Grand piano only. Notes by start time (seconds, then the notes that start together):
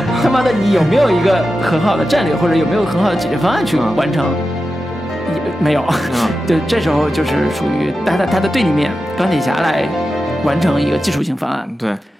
0.07 A#2 A#4 F5 A#5
0.24 F3
0.41 F4 C5 C6
0.60 D4
0.76 D#4
0.93 F4 A4 A5
1.09 D4 A#4 F5 A#5
1.27 F3
1.43 F4 A4 A5
1.62 D#4
1.78 F4
1.95 F3
2.12 A#3 G4 G5
2.31 F3
2.48 F4
2.64 D4
2.82 D#4
2.97 D#4 F4 D#5
3.16 D4 F4 D5 F5
3.33 F3
3.50 F4
3.70 D#4
3.87 F4
4.05 F3
4.22 F2 C4 A4 C5
4.38 A3
4.56 F4
4.73 A4
4.91 A#4
5.08 D#4 A4 D#5
5.25 C4 D4 D5
5.44 A3
5.60 F4
5.76 D#4
5.93 F4
6.11 A3
6.25 E2 E4 C5 E5
6.44 G3
6.61 G4
6.76 C4
6.93 D4
7.11 G4
7.27 C4 A4 E5 A5
7.44 G3
7.60 G4 G5
7.78 F4
7.94 G4 A4 A5
8.10 G3 G4 G5
8.27 F2 F4 C5 F5
8.43 A3
8.59 F4 G4 G5
8.77 A4
8.92 A#4
9.08 A4
9.24 C4 F4 C5 F5
9.43 A3
9.60 D#4 F4 D#5
9.77 D#4 G4 G5
9.93 F4 F5
10.10 A3 D#4 D#5
10.27 C3 D4 D5
10.44 A3
10.61 F4
10.77 A4
10.95 A#4
11.11 A4